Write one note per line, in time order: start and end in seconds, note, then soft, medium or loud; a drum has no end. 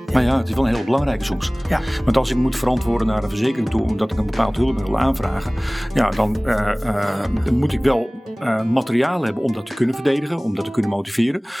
0.08 0.32 F1 loud
0.08 0.26 A3 medium
0.08 kick loud
0.08 closed hi-hat medium
0.20 kick loud
0.31 0.52 F2 loud
0.31 0.48 B3 medium
0.31 closed hi-hat medium
0.53 0.75 F1 loud
0.53 0.71 C4 medium
0.53 kick loud
0.53 cross-stick medium
0.53 closed hi-hat medium
0.75 1.08 B3 medium
0.75 snare loud
0.75 clap medium
0.75 closed hi-hat medium
0.98 1.41 F1 loud
0.98 kick medium
0.98 closed hi-hat medium
1.10 1.18 A3 medium
1.20 1.38 G3 medium
1.20 closed hi-hat medium
1.32 cross-stick medium
1.43 1.64 F1 loud
1.43 1.60 F3 medium
1.43 kick medium
1.43 closed hi-hat soft
1.49 closed hi-hat soft
1.55 closed hi-hat medium
1.60 closed hi-hat medium
1.65 1.86 E1 loud
1.65 1.83 E3 medium
1.65 kick loud
1.65 closed hi-hat medium
1.87 2.09 E1 loud
1.87 2.05 D3 medium
1.87 kick loud
1.87 closed hi-hat medium
1.99 kick loud
2.10 2.74 E1 loud
2.10 2.28 E3 medium
2.10 closed hi-hat medium
2.32 2.50 F3 medium
2.32 closed hi-hat medium
2.55 snare loud
2.55 clap medium
2.55 closed hi-hat medium
2.77 3.31 G1 loud
2.77 3.40 G3 loud
2.77 kick medium
2.77 closed hi-hat medium
2.99 closed hi-hat medium
3.22 open hi-hat medium
3.44 3.62 E3 medium
3.44 closed hi-hat medium
3.66 3.88 E2 loud
3.66 3.84 G3 medium
3.66 kick loud
3.66 closed hi-hat medium
3.78 kick loud
3.89 4.07 A3 medium
3.89 closed hi-hat medium
4.11 4.54 E1 loud
4.11 4.29 B3 medium
4.11 kick loud
4.11 open hi-hat medium
4.34 4.66 A3 medium
4.34 snare loud
4.34 clap medium
4.34 closed hi-hat medium
4.56 4.99 G1 loud
4.56 kick medium
4.56 closed hi-hat medium
4.68 5.20 G3 medium
4.79 closed hi-hat medium
5.01 5.22 E1 loud
5.01 kick medium
5.01 open hi-hat medium
5.23 5.45 D1 loud
5.23 5.41 D3 loud
5.23 kick loud
5.23 closed hi-hat medium
5.46 5.57 D1 loud
5.46 5.63 E3 medium
5.46 kick loud
5.46 closed hi-hat medium
5.58 5.68 D1 loud
5.58 kick loud
5.68 6.32 D1 loud
5.68 5.86 F3 medium
5.68 closed hi-hat medium
5.90 6.08 G3 medium
5.90 closed hi-hat medium
6.13 snare loud
6.13 clap medium
6.13 closed hi-hat medium
6.35 6.81 D1 loud
6.35 6.98 A3 medium
6.35 kick medium
6.35 closed hi-hat medium
6.58 closed hi-hat medium
6.80 6.91 F1 medium
6.80 open hi-hat medium
7.02 7.20 D3 loud
7.02 closed hi-hat medium
7.25 7.36 D1 loud
7.25 7.43 F3 medium
7.25 kick loud
7.25 closed hi-hat medium
7.37 7.60 D2 loud
7.37 kick loud
7.47 7.65 A3 medium
7.47 closed hi-hat medium
7.59 7.69 F2 loud
7.69 7.91 D1 loud
7.69 7.87 C4 medium
7.69 kick loud
7.69 cross-stick medium
7.69 closed hi-hat medium
7.92 8.24 B3 medium
8.26 8.35 A3 medium
8.37 8.54 G3 medium
8.59 8.77 F3 medium
8.81 8.99 E4 medium
8.81 closed hi-hat medium
9.04 9.22 D4 medium
9.04 closed hi-hat medium
9.26 9.44 E4 medium
9.26 closed hi-hat medium
9.49 9.66 F4 medium
9.49 closed hi-hat medium
9.71 snare loud
9.71 clap medium
9.71 closed hi-hat medium
9.93 10.56 G4 medium
9.93 closed hi-hat medium
10.16 closed hi-hat medium
10.38 open hi-hat medium
10.61 10.78 E4 medium
10.61 closed hi-hat medium
10.83 10.93 G4 medium
10.83 closed hi-hat medium